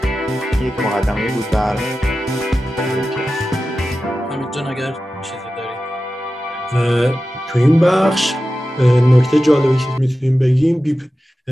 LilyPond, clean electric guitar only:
\new Staff \with { instrumentName = "Clean electric guitar" } { \time 4/4 \key g \mixolydian \tempo 4 = 120 << { r1 | r2 r8 a''8 g''8 d''8 | r1 | r1 |
r1 | } \\ { <c' e' b'>8 r16 <c' e' g'>16 r8 <c' e' b'>8 r16 <c' e' b'>16 r4 <c' e' b'>16 r16 | <c' e' b'>8 r16 <c' e' b'>16 r8 <c' e' b'>8 r16 <c' e' b'>16 r4 <c' e' a'>16 r16 | r1 | r1 |
r1 | } >> }